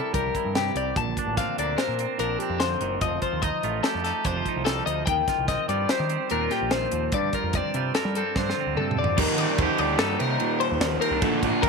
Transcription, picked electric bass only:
0.14 C2
0.45 G2
0.75 C2
0.96 A#1
1.26 A1
1.58 D2
1.88 A#2
2.19 A#1
2.50 F2
2.81 F#1
3.01 F1
3.33 D#2
3.63 A1
3.95 F2
4.25 F1
4.56 C2
4.86 D2
5.07 D#2
5.38 C2
5.69 G2
6.00 D#3
6.31 D#2
6.61 A#1
6.92 D#2
7.13 G2
7.43 F2
7.74 C3
8.05 G3
8.35 G2
8.67 D2
8.75 G2
8.95 F2
9.18 D#2
9.37 D#3
9.58 D#2
9.79 D2
9.99 G2
10.21 C3
10.71 D#2
10.80 D#2
11.11 C2
11.22 A#1
11.43 A1
11.63 D2

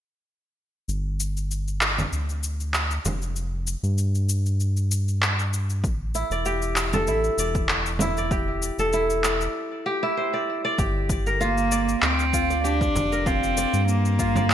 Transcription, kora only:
6.15 E4
6.32 D5
6.46 G4
6.94 A4
7.08 E4
7.39 D5
8.01 E4
8.18 D5
8.32 G4
8.79 A4
8.93 E4
9.25 D5
9.86 G4
10.03 E4
10.17 C5
10.34 D5
10.65 D5
10.79 G4
11.27 A#4
11.41 F4
11.72 D5
12.34 F4
12.50 D5
12.64 G4
13.12 A#4
13.26 F4
13.58 D5
14.19 F4
14.36 D5
14.50 G4

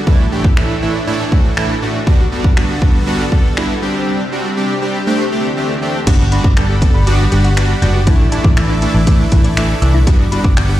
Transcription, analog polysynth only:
0.07 A2 E3 A3 D4 E4
0.32 A2 E3 A3 D4 G4
0.57 A2 E3 A3 D4 E4
0.82 A2 E3 A3 D4 E4
1.07 A2 E3 A3 D4 E4
1.32 A2 E3 A3 D4 F#4
1.57 A2 E3 A3 D4 E4
1.82 A2 E3 A3 D4 F#4
2.07 G3 B3 D4 F#4
2.32 G3 B3 D4 F#4
2.57 G3 B3 D4 F#4
2.82 G3 B3 D4 F#4
3.07 G3 B3 D4 F#4
3.32 G3 B3 D4 A4
3.57 G3 B3 D4 E4
3.82 G3 C4 D4 G4
4.32 G3 C4 D4 F#4
4.57 G3 C4 D4 G4
4.82 G3 C4 D4 G4
5.07 A3 C4 D4 G4
5.32 A3 C4 D4 G4
5.57 A3 C4 D4 G4
5.82 A3 C4 D4 G4
6.07 G3 B3 D4 F#4
6.32 G3 B3 D4 F#4
6.57 G3 B3 D4 A4
6.82 G3 B3 D4 A4
7.07 G3 B3 D4 F#4
7.32 G3 B3 D4 F#4
7.57 G3 B3 D4 F#4
7.82 G3 B3 D4 F#4
8.07 E3 A3 D4 E4
8.31 E3 A3 D4 E4
8.57 E3 A3 D4 E4
8.82 E3 A3 D4 E4
9.07 E3 A3 D4 E4
9.32 E3 A3 D4 E4
9.57 E3 A3 D4 E4
9.82 E3 A3 D4 E4
10.07 G3 B3 D4 F#4
10.32 G3 B3 D4 F#4
10.57 G3 B3 D4 F#4

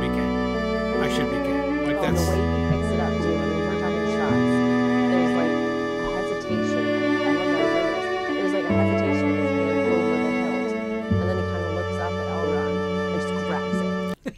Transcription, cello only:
Already playing: B3
0.53 A3
0.92 B3
1.30 C#4
1.70 D4
2.08 B3
2.82 A3
3.20 G#3
3.93 A3
4.29 B3
6.49 D4
7.59 E4
7.94 F#4
8.30 D4
8.68 E4
9.06 D4
9.45 C#4
9.85 B3
10.67 A3
11.09 F#3

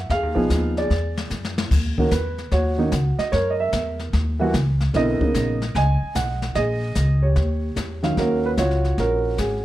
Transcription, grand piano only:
0.11 G#4 F5
0.35 F3 B3 D#4 G#4
0.78 G#4 D5
1.98 D#3 A#3 C#4 F#4 A#4
2.12 B4
2.52 F#4 C#5
2.78 D#3 A#3 C#4 D#4
3.19 D#5
3.32 A#4 C#5
3.50 D#5
3.60 E5
4.39 E3 G3 A#3 F#4
4.93 D3 B3 C4 E4 A#4 D#5
5.20 C#3 A#3 B3 D#4
5.76 D#5 G#5
6.16 F#5
6.55 G#4 D#5
7.22 G4 C#5
8.03 D#3 F#3 C#4 F5
8.18 C#4 F#4 A#4
8.46 B4
8.59 F4 F#4 C#5
8.99 C#4 F#4 A#4
9.39 G#4

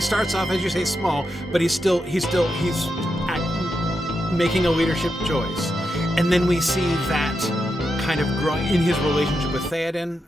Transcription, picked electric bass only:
0.01 G1
2.24 A1
2.61 A1
2.98 G2
3.35 A1
3.72 A1
4.09 A1
4.46 A1
4.83 A1
5.21 A1
5.58 G2
5.95 A1
6.32 C2
6.69 C2
7.06 C2
7.42 A2
7.79 C2
8.16 C2
8.54 F1
8.91 G1
9.28 G1
9.64 G1

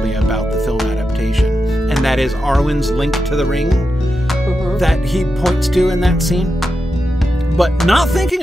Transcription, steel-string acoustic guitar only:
Already playing: E3 A3 E4 A4 C#5
0.23 E4
0.51 A4
0.80 E4
1.09 C#5
1.38 A3
1.69 A4
1.97 C#5
2.27 A4
2.56 E4
2.85 A4
3.13 E4
3.42 C#5
3.70 B2
4.00 F#4
4.31 C#5
4.58 F#4
4.88 D4
5.17 F#4
5.47 D4
5.76 C#5
6.05 E2
6.35 B3
6.64 B4
6.93 B3
7.22 D4
7.51 B3
7.81 D4
8.10 B4

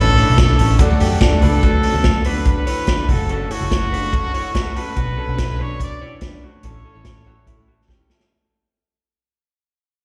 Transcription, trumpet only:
Already playing: A4
0.41 A4
1.43 A4
2.27 B4
2.48 B4
3.10 A4
3.31 A4
3.52 F#4
4.77 B4
5.62 C#5
5.83 D5
6.44 C#5

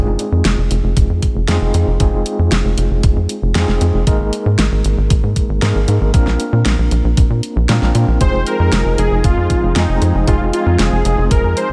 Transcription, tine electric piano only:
Already playing: G#3 C4 D#4 F4 G#4
1.48 G#3 C4 D#4 F4 G#4
2.00 G#3 C4 D#4 F4 G#4
3.55 G#3 C4 D#4 F4 G#4
4.07 G#3 A#3 D#4 G#4 A#4
5.62 G#3 A#3 D#4 G#4 A#4
6.14 A#3 C4 D4 F4 A#4
7.69 A#3 C4 D4 F4 A#4
8.21 G#3 C4 D#4 F4 G#4
9.76 G#3 C4 D#4 F4 G#4
10.27 G#3 C4 D#4 F4 G#4

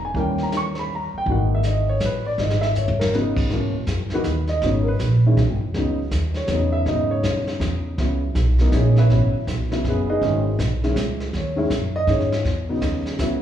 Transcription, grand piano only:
0.05 G#5
0.16 E3 G3 A#3 C#4
0.20 G5
0.43 A#5
0.57 C#6
0.79 B5
0.95 A#5
1.18 G5
1.29 E3 A#3 D#4 F#4 F#5
1.55 E5
1.67 D#5
1.89 C#5
2.05 B4
2.26 D5
2.40 D#5
2.61 E5
2.78 C#5
2.99 A#4
3.14 C#3 F#3 B3 D#4 B4
3.51 B2 E3 A#3 C#4
4.13 E3 A#3 D#4 F#4 B4
4.49 D#5
4.64 C#3 F#3 B3 D#4 C#5
4.83 A#4
4.88 B4
5.26 D#3 G#3 C#4 E4
5.76 C#3 F#3 B3 D#4
6.37 C#5
6.51 C#3 F#3 B3 D#4
6.72 E5
6.88 C#3 F#3 B3 D#4 D#5
7.11 C#5
7.99 C#3 F#3 B3 E4
8.60 E3 A#3 B3 D#4
8.74 C#4 E4 G#4 C#5
8.98 E4 B4 C#5 E5
9.11 C#3 F#3 B3 E4
9.71 C#3 F#3 B3 E4
9.89 B3 E4 G#4 B4
10.10 D#4 G#4 B4 D#5
10.22 D#3 G#3 C#4 E4
10.84 D#3 G#3 C#4 E4
11.37 C#5
11.56 D#3 G#3 C#4 E4
11.96 D#5
12.08 D#3 G#3 C#4 E4 C#5
12.69 C#3 F#3 B3 D#4
13.20 C#3 F#3 B3 E4

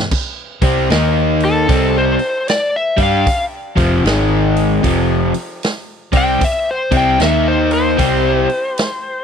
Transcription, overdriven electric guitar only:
0.12 muted overdriven electric guitar stroke
0.62 C3 G3 C4
0.90 D#3 A#3 D#4
1.68 C3 G3 C4
2.97 G3 D4 G4
3.26 muted overdriven electric guitar stroke
3.76 F2 C3 F3
4.04 G#2 D#3 G#3
4.83 F2 C3 F3
6.12 C3 G3 C4
6.41 muted overdriven electric guitar stroke
6.91 C3 G3 C4
7.19 D#3 A#3 D#4
7.97 C3 G3 C4

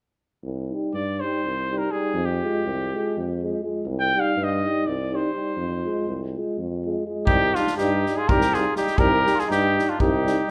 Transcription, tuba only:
0.43 C2
0.94 G2
1.45 C2
2.14 F2
2.64 C2
3.17 F2
3.85 C2
4.37 G2
4.87 C2
5.57 F2
6.07 C2
6.58 F2
7.27 C2
7.79 G2
8.29 C2
8.99 C2
9.50 G2
10.00 C2

